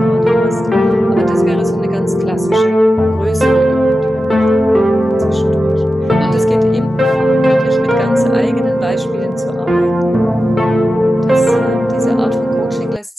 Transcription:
0, 0, Header, 1, 2, 480
1, 0, Start_track
1, 0, Key_signature, -2, "major"
1, 0, Tempo, 895522
1, 1349, Time_signature, 4, 2, 24, 8
1, 6949, End_track
2, 0, Start_track
2, 0, Title_t, "Synth keys"
2, 0, Program_c, 0, 88
2, 0, Control_c, 0, 64, 127
2, 0, Note_on_c, 0, 48, 47
2, 0, Note_on_c, 0, 51, 45
2, 0, Note_on_c, 0, 53, 73
2, 0, Note_on_c, 0, 57, 80
2, 0, Note_on_c, 0, 58, 57
2, 0, Note_on_c, 0, 65, 88
2, 0, Note_on_c, 0, 69, 96
2, 143, Note_on_c, 0, 70, 104
2, 151, Note_off_c, 0, 58, 0
2, 157, Note_on_c, 0, 58, 70
2, 376, Note_off_c, 0, 58, 0
2, 384, Note_on_c, 0, 67, 105
2, 393, Note_off_c, 0, 70, 0
2, 399, Note_on_c, 0, 55, 76
2, 617, Note_off_c, 0, 55, 0
2, 625, Note_off_c, 0, 65, 0
2, 625, Note_on_c, 0, 65, 80
2, 634, Note_off_c, 0, 67, 0
2, 639, Note_off_c, 0, 53, 0
2, 639, Note_on_c, 0, 53, 66
2, 1085, Note_off_c, 0, 65, 0
2, 1092, Note_off_c, 0, 53, 0
2, 1328, Note_off_c, 0, 48, 0
2, 1329, Note_off_c, 0, 51, 0
2, 1350, Note_off_c, 0, 69, 0
2, 1350, Note_on_c, 0, 69, 106
2, 1356, Control_c, 0, 64, 0
2, 1359, Note_off_c, 0, 57, 0
2, 1359, Note_on_c, 0, 57, 74
2, 1453, Control_c, 0, 64, 127
2, 1592, Note_off_c, 0, 57, 0
2, 1592, Note_on_c, 0, 41, 53
2, 1596, Note_on_c, 0, 51, 47
2, 1599, Note_on_c, 0, 57, 58
2, 1827, Note_on_c, 0, 72, 109
2, 1837, Note_on_c, 0, 60, 84
2, 1844, Note_off_c, 0, 69, 0
2, 2291, Note_off_c, 0, 60, 0
2, 2306, Note_on_c, 0, 69, 99
2, 2312, Note_off_c, 0, 57, 0
2, 2318, Note_on_c, 0, 57, 79
2, 2322, Note_off_c, 0, 72, 0
2, 2530, Note_off_c, 0, 69, 0
2, 2537, Note_off_c, 0, 57, 0
2, 2545, Note_on_c, 0, 67, 81
2, 2557, Note_on_c, 0, 55, 58
2, 2785, Note_off_c, 0, 41, 0
2, 2787, Note_off_c, 0, 51, 0
2, 2792, Note_on_c, 0, 41, 48
2, 2794, Note_on_c, 0, 51, 43
2, 2796, Note_on_c, 0, 57, 49
2, 3005, Note_off_c, 0, 67, 0
2, 3009, Note_off_c, 0, 41, 0
2, 3010, Note_off_c, 0, 51, 0
2, 3011, Note_off_c, 0, 57, 0
2, 3012, Note_off_c, 0, 55, 0
2, 3268, Note_on_c, 0, 69, 104
2, 3271, Note_on_c, 0, 46, 54
2, 3275, Note_on_c, 0, 50, 56
2, 3276, Control_c, 0, 64, 0
2, 3277, Note_on_c, 0, 53, 67
2, 3278, Note_on_c, 0, 57, 75
2, 3378, Control_c, 0, 64, 127
2, 3732, Note_off_c, 0, 57, 0
2, 3747, Note_on_c, 0, 72, 102
2, 3757, Note_on_c, 0, 60, 77
2, 3763, Note_off_c, 0, 69, 0
2, 3971, Note_off_c, 0, 72, 0
2, 3976, Note_off_c, 0, 60, 0
2, 3987, Note_on_c, 0, 72, 104
2, 3998, Note_on_c, 0, 60, 74
2, 4217, Note_off_c, 0, 60, 0
2, 4225, Note_on_c, 0, 70, 94
2, 4235, Note_off_c, 0, 72, 0
2, 4238, Note_on_c, 0, 58, 66
2, 4925, Note_off_c, 0, 70, 0
2, 4932, Note_off_c, 0, 58, 0
2, 5168, Note_off_c, 0, 46, 0
2, 5170, Note_off_c, 0, 50, 0
2, 5171, Note_off_c, 0, 53, 0
2, 5185, Note_on_c, 0, 65, 86
2, 5197, Note_on_c, 0, 53, 69
2, 5430, Note_on_c, 0, 46, 52
2, 5434, Note_on_c, 0, 50, 49
2, 5437, Note_on_c, 0, 57, 63
2, 5651, Note_off_c, 0, 53, 0
2, 5665, Note_on_c, 0, 69, 91
2, 5671, Note_off_c, 0, 57, 0
2, 5678, Note_on_c, 0, 57, 78
2, 5681, Note_off_c, 0, 65, 0
2, 6036, Note_off_c, 0, 57, 0
2, 6052, Note_on_c, 0, 72, 95
2, 6063, Note_off_c, 0, 69, 0
2, 6064, Note_on_c, 0, 60, 79
2, 6128, Note_off_c, 0, 46, 0
2, 6130, Note_off_c, 0, 50, 0
2, 6147, Note_on_c, 0, 70, 99
2, 6148, Note_off_c, 0, 60, 0
2, 6151, Note_off_c, 0, 72, 0
2, 6158, Note_on_c, 0, 58, 77
2, 6846, Note_off_c, 0, 70, 0
2, 6852, Note_off_c, 0, 58, 0
2, 6949, End_track
0, 0, End_of_file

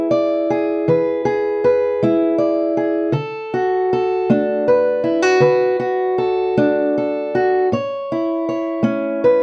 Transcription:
0, 0, Header, 1, 2, 480
1, 0, Start_track
1, 0, Tempo, 760456
1, 1988, Time_signature, 12, 3, 24, 8
1, 5947, End_track
2, 0, Start_track
2, 0, Title_t, "Steel-string acoustic guitar"
2, 0, Program_c, 0, 25
2, 0, Note_on_c, 0, 56, 67
2, 0, Note_on_c, 0, 64, 59
2, 0, Note_on_c, 0, 68, 51
2, 0, Note_on_c, 0, 71, 54
2, 66, Note_off_c, 0, 71, 0
2, 68, Note_on_c, 0, 74, 69
2, 258, Note_off_c, 0, 56, 0
2, 305, Note_off_c, 0, 68, 0
2, 318, Note_on_c, 0, 68, 56
2, 548, Note_off_c, 0, 74, 0
2, 555, Note_on_c, 0, 52, 70
2, 559, Note_on_c, 0, 71, 60
2, 782, Note_off_c, 0, 68, 0
2, 790, Note_on_c, 0, 68, 64
2, 983, Note_off_c, 0, 52, 0
2, 1029, Note_off_c, 0, 71, 0
2, 1037, Note_on_c, 0, 71, 66
2, 1265, Note_off_c, 0, 64, 0
2, 1278, Note_on_c, 0, 56, 70
2, 1283, Note_on_c, 0, 64, 66
2, 1502, Note_off_c, 0, 71, 0
2, 1504, Note_on_c, 0, 74, 62
2, 1705, Note_off_c, 0, 56, 0
2, 1741, Note_off_c, 0, 68, 0
2, 1749, Note_on_c, 0, 68, 61
2, 1957, Note_off_c, 0, 74, 0
2, 1959, Note_off_c, 0, 68, 0
2, 1967, Note_off_c, 0, 64, 0
2, 1971, Note_on_c, 0, 50, 70
2, 1975, Note_on_c, 0, 69, 68
2, 2232, Note_on_c, 0, 66, 59
2, 2412, Note_off_c, 0, 50, 0
2, 2477, Note_off_c, 0, 69, 0
2, 2479, Note_on_c, 0, 69, 62
2, 2712, Note_on_c, 0, 57, 68
2, 2716, Note_on_c, 0, 62, 58
2, 2950, Note_off_c, 0, 69, 0
2, 2953, Note_on_c, 0, 71, 62
2, 3142, Note_off_c, 0, 57, 0
2, 3177, Note_off_c, 0, 66, 0
2, 3179, Note_on_c, 0, 64, 63
2, 3297, Note_off_c, 0, 64, 0
2, 3297, Note_on_c, 0, 66, 53
2, 3406, Note_off_c, 0, 71, 0
2, 3410, Note_on_c, 0, 50, 67
2, 3413, Note_on_c, 0, 71, 60
2, 3650, Note_off_c, 0, 66, 0
2, 3658, Note_on_c, 0, 66, 67
2, 3852, Note_off_c, 0, 50, 0
2, 3900, Note_off_c, 0, 71, 0
2, 3902, Note_on_c, 0, 69, 63
2, 4141, Note_off_c, 0, 62, 0
2, 4149, Note_on_c, 0, 57, 70
2, 4150, Note_on_c, 0, 62, 62
2, 4401, Note_off_c, 0, 69, 0
2, 4404, Note_on_c, 0, 69, 59
2, 4582, Note_off_c, 0, 57, 0
2, 4625, Note_off_c, 0, 66, 0
2, 4638, Note_on_c, 0, 66, 68
2, 4841, Note_off_c, 0, 62, 0
2, 4846, Note_off_c, 0, 66, 0
2, 4873, Note_on_c, 0, 45, 70
2, 4877, Note_off_c, 0, 69, 0
2, 4880, Note_on_c, 0, 73, 68
2, 5124, Note_on_c, 0, 64, 57
2, 5305, Note_off_c, 0, 45, 0
2, 5349, Note_off_c, 0, 73, 0
2, 5357, Note_on_c, 0, 73, 55
2, 5572, Note_on_c, 0, 57, 60
2, 5578, Note_on_c, 0, 61, 64
2, 5830, Note_off_c, 0, 73, 0
2, 5833, Note_on_c, 0, 71, 65
2, 5947, Note_off_c, 0, 57, 0
2, 5947, Note_off_c, 0, 61, 0
2, 5947, Note_off_c, 0, 64, 0
2, 5947, Note_off_c, 0, 71, 0
2, 5947, End_track
0, 0, End_of_file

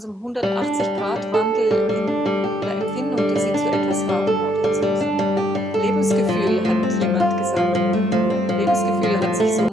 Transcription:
0, 0, Header, 1, 3, 480
1, 0, Start_track
1, 0, Tempo, 731707
1, 289, Time_signature, 4, 2, 24, 8
1, 6353, End_track
2, 0, Start_track
2, 0, Title_t, "Analog synth pad"
2, 0, Program_c, 0, 89
2, 279, Note_on_c, 0, 62, 65
2, 280, Note_on_c, 0, 74, 81
2, 281, Note_on_c, 0, 55, 70
2, 281, Note_on_c, 0, 69, 65
2, 4097, Note_off_c, 0, 62, 0
2, 4098, Note_off_c, 0, 74, 0
2, 4126, Note_on_c, 0, 65, 67
2, 4126, Note_on_c, 0, 72, 82
2, 6028, Note_off_c, 0, 72, 0
2, 6051, Note_on_c, 0, 74, 80
2, 6353, Note_off_c, 0, 55, 0
2, 6353, Note_off_c, 0, 65, 0
2, 6353, Note_off_c, 0, 69, 0
2, 6353, Note_off_c, 0, 74, 0
2, 6353, End_track
3, 0, Start_track
3, 0, Title_t, "Steel-string acoustic guitar"
3, 0, Program_c, 1, 25
3, 281, Note_on_c, 1, 55, 84
3, 393, Note_off_c, 1, 55, 0
3, 403, Note_on_c, 1, 62, 59
3, 514, Note_off_c, 1, 62, 0
3, 522, Note_on_c, 1, 55, 75
3, 633, Note_off_c, 1, 55, 0
3, 641, Note_on_c, 1, 67, 59
3, 753, Note_off_c, 1, 67, 0
3, 759, Note_on_c, 1, 55, 66
3, 872, Note_off_c, 1, 55, 0
3, 878, Note_on_c, 1, 69, 67
3, 1111, Note_off_c, 1, 69, 0
3, 1120, Note_on_c, 1, 55, 81
3, 1232, Note_off_c, 1, 55, 0
3, 1241, Note_on_c, 1, 55, 78
3, 1353, Note_off_c, 1, 55, 0
3, 1361, Note_on_c, 1, 62, 62
3, 1473, Note_off_c, 1, 62, 0
3, 1480, Note_on_c, 1, 55, 79
3, 1592, Note_off_c, 1, 55, 0
3, 1599, Note_on_c, 1, 67, 59
3, 1712, Note_off_c, 1, 67, 0
3, 1720, Note_on_c, 1, 55, 73
3, 1832, Note_off_c, 1, 55, 0
3, 1841, Note_on_c, 1, 69, 55
3, 2073, Note_off_c, 1, 69, 0
3, 2083, Note_on_c, 1, 55, 84
3, 2194, Note_off_c, 1, 55, 0
3, 2201, Note_on_c, 1, 55, 79
3, 2313, Note_off_c, 1, 55, 0
3, 2323, Note_on_c, 1, 62, 63
3, 2434, Note_off_c, 1, 62, 0
3, 2445, Note_on_c, 1, 55, 81
3, 2555, Note_off_c, 1, 55, 0
3, 2562, Note_on_c, 1, 67, 59
3, 2673, Note_off_c, 1, 67, 0
3, 2682, Note_on_c, 1, 55, 70
3, 2793, Note_off_c, 1, 55, 0
3, 2802, Note_on_c, 1, 69, 68
3, 3033, Note_off_c, 1, 69, 0
3, 3043, Note_on_c, 1, 55, 87
3, 3154, Note_off_c, 1, 55, 0
3, 3165, Note_on_c, 1, 55, 81
3, 3275, Note_off_c, 1, 55, 0
3, 3284, Note_on_c, 1, 62, 64
3, 3394, Note_off_c, 1, 62, 0
3, 3403, Note_on_c, 1, 55, 81
3, 3514, Note_off_c, 1, 55, 0
3, 3522, Note_on_c, 1, 67, 64
3, 3633, Note_off_c, 1, 67, 0
3, 3641, Note_on_c, 1, 55, 68
3, 3753, Note_off_c, 1, 55, 0
3, 3766, Note_on_c, 1, 69, 60
3, 3995, Note_off_c, 1, 69, 0
3, 4004, Note_on_c, 1, 55, 86
3, 4114, Note_off_c, 1, 55, 0
3, 4123, Note_on_c, 1, 53, 85
3, 4234, Note_off_c, 1, 53, 0
3, 4243, Note_on_c, 1, 57, 67
3, 4354, Note_off_c, 1, 57, 0
3, 4361, Note_on_c, 1, 53, 84
3, 4473, Note_off_c, 1, 53, 0
3, 4480, Note_on_c, 1, 60, 57
3, 4592, Note_off_c, 1, 60, 0
3, 4600, Note_on_c, 1, 53, 71
3, 4712, Note_off_c, 1, 53, 0
3, 4722, Note_on_c, 1, 65, 64
3, 4954, Note_off_c, 1, 65, 0
3, 4962, Note_on_c, 1, 53, 81
3, 5073, Note_off_c, 1, 53, 0
3, 5083, Note_on_c, 1, 53, 81
3, 5194, Note_off_c, 1, 53, 0
3, 5204, Note_on_c, 1, 57, 62
3, 5314, Note_off_c, 1, 57, 0
3, 5326, Note_on_c, 1, 53, 81
3, 5435, Note_off_c, 1, 53, 0
3, 5446, Note_on_c, 1, 60, 62
3, 5555, Note_off_c, 1, 60, 0
3, 5569, Note_on_c, 1, 53, 70
3, 5677, Note_off_c, 1, 53, 0
3, 5687, Note_on_c, 1, 65, 59
3, 5916, Note_off_c, 1, 65, 0
3, 5925, Note_on_c, 1, 53, 81
3, 6035, Note_off_c, 1, 53, 0
3, 6047, Note_on_c, 1, 53, 82
3, 6156, Note_off_c, 1, 53, 0
3, 6166, Note_on_c, 1, 57, 68
3, 6275, Note_off_c, 1, 57, 0
3, 6286, Note_on_c, 1, 53, 81
3, 6353, Note_off_c, 1, 53, 0
3, 6353, End_track
0, 0, End_of_file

